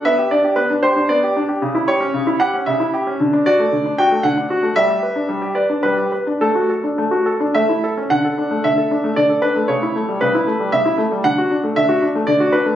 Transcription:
\new Staff \with { instrumentName = "Grand piano" } { \time 3/4 \key g \major \tempo 4 = 114 << { e''8 d''8 b'8 c''8 d''4 | \key d \major r8 cis''4 fis''8 e''4 | r8 d''4 g''8 fis''4 | e''4. d''8 b'4 |
a'2 e''4 | fis''4 e''4 d''8 b'8 | cis''4 b'4 e''4 | fis''4 e''4 d''8 b'8 | } \\ { b16 g'16 d'16 g'16 b16 d'16 g'16 d'16 b16 g'16 d'16 g'16 | cis16 e'16 g'16 cis'16 cis16 e'16 g'16 cis'16 cis16 e'16 g'16 cis'16 | d16 d'16 fis'16 a16 d16 d'16 fis'16 a16 d16 d'16 fis'16 a16 | g16 g'16 b'16 d'16 g16 g'16 b'16 d'16 g16 g'16 b'16 d'16 |
a16 fis'16 a'16 d'16 a16 fis'16 a'16 d'16 a16 e'16 a'16 cis'16 | d16 a'16 d'16 a16 d16 a'16 d'16 a16 d16 a'16 d'16 a16 | cis16 e'16 a16 g16 cis16 e'16 a16 g16 cis16 e'16 a16 g16 | d16 fis'16 d'16 a16 d16 fis'16 d'16 a16 d16 fis'16 d'16 a16 | } >> }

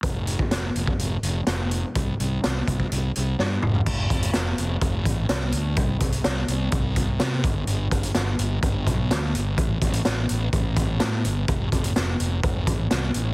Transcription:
<<
  \new Staff \with { instrumentName = "Fingered electric bass" } { \clef bass \time 4/4 \key f \lydian \tempo 4 = 126 f,,4 f,,8 f,,8 f,,8 f,,8 f,,4 | c,8 c,8 c,8 c,8 c,8 c,8 g,8 f,,8 | f,,8 f,,8 f,,8 f,,8 f,,8 a,,8 c,8 d,8 | c,8 c,8 c,8 c,8 c,4 c8 g,,8 |
g,,8 g,,8 g,,8 g,,8 g,,8 b,,8 d,8 g,,8 | a,,8 a,,8 a,,8 a,,8 a,,4 a,8 g,,8 | f,,8 f,,8 f,,8 f,,8 f,,8 a,,8 c,8 a,,8 | }
  \new DrumStaff \with { instrumentName = "Drums" } \drummode { \time 4/4 <hh bd>8 hh16 bd16 <hh sn>8 hh16 bd16 hh8 hh8 <hh sn>8 hh8 | <hh bd>8 hh8 <hh sn>8 <hh bd>16 bd16 hh8 hh8 sn8 toml16 tomfh16 | <cymc bd>8 <hh bd>16 hh16 <hh sn>8 hh8 <hh bd>8 <hh bd>8 <hh sn>8 hh8 | <hh bd>8 <hh bd>16 hh16 <hh sn>8 hh8 <hh bd>8 <hh bd>8 <hh sn>16 sn16 <hh bd>8 |
hh8 <hh bd>16 hh16 <hh sn>8 hh8 <hh bd>8 <hh bd>8 <hh sn>8 hh8 | <hh bd>8 <hh bd>16 hh16 <hh sn>8 hh8 <hh bd>8 <hh bd>8 <hh sn>8 hh8 | <hh bd>8 <hh bd>16 hh16 <hh sn>8 hh8 <hh bd>8 <hh bd>8 <hh sn>8 hh8 | }
>>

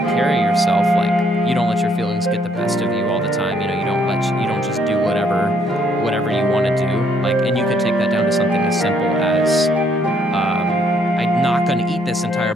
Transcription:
<<
  \new Staff \with { instrumentName = "Recorder" } { \time 4/4 \key f \dorian \tempo 4 = 95 f''2.~ f''8 c''8 | d''4. g''2 ees''8 | f''4 f''4 ees''4 r8 c''8 | d''4. g''8 f''8 ees''4 g''8 |
g''4 f''2 r4 | }
  \new Staff \with { instrumentName = "Recorder" } { \time 4/4 \key f \dorian aes'2.~ aes'8 r8 | f'4 bes'8 aes'8 g'8 f'8 g'4 | aes'4 aes'4 g'4 f'8 g'8 | g'8 f'8 g'8 aes'8 bes'8 r8 g'8 g'8 |
f'2.~ f'8 c''8 | }
  \new Staff \with { instrumentName = "Lute" } { \time 4/4 \key f \dorian <aes c' aes'>1 | <bes d' f'>2 <c' ees'>2 | <aes c' f'>4 <aes c' f'>4 <c' g'>2 | <bes g''>2 <ees' g'>2 |
<aes c' f'>4 <aes c' f'>2. | }
  \new Staff \with { instrumentName = "Lute" } { \clef bass \time 4/4 \key f \dorian f2.~ f8 r8 | bes,4 d4 c4 ees4 | f4 d4 c2 | g4 f4 ees2 |
f2.~ f8 r8 | }
  \new Staff \with { instrumentName = "Viola" } { \clef bass \time 4/4 \key f \dorian aes2.~ aes8 r8 | g8 f8 f4 g4 c'8 bes8 | aes8 aes8 f4 g8 g4. | bes2 bes2 |
aes2.~ aes8 r8 | }
  \new Staff \with { instrumentName = "Cello" } { \clef bass \time 4/4 \key f \dorian f2.~ f8 r8 | bes,4 d4 c4 ees4 | f4 d4 c2 | g4 f4 ees2 |
f2.~ f8 r8 | }
>>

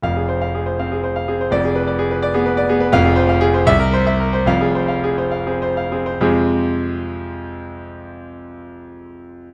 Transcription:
<<
  \new Staff \with { instrumentName = "Grand piano" } { \time 6/8 \key f \minor \tempo 4. = 72 << { f''8 r2 r8 | d''8 r2 r8 | f''8 r4 e''8 r4 | f''8 r2 r8 |
<f, c aes c' f' aes'>2.~ | <f, c aes c' f' aes'>2. | } \\ { r16 aes'16 c''16 f''16 aes'16 c''16 f''16 aes'16 c''16 f''16 aes'16 c''16 | r16 aes'16 ces''16 d''16 aes'16 ces''16 d''16 aes'16 ces''16 d''16 aes'16 ces''16 | r16 aes'16 c''16 f''16 aes'16 c''16 r16 bes'16 c''16 e''16 bes'16 c''16 | r16 aes'16 c''16 f''16 aes'16 c''16 f''16 aes'16 c''16 f''16 aes'16 c''16 |
r2. | r2. | } >> }
  \new Staff \with { instrumentName = "Grand piano" } { \clef bass \time 6/8 \key f \minor <f,, f,>4. c'8 r8 c'8 | <f,, f,>4.~ <f,, f,>16 ces'8 r16 ces'8 | <f,, f,>4. c,4. | <f,, f,>4.~ <f,, f,>16 c'8 r16 c'8 |
r2. | r2. | }
>>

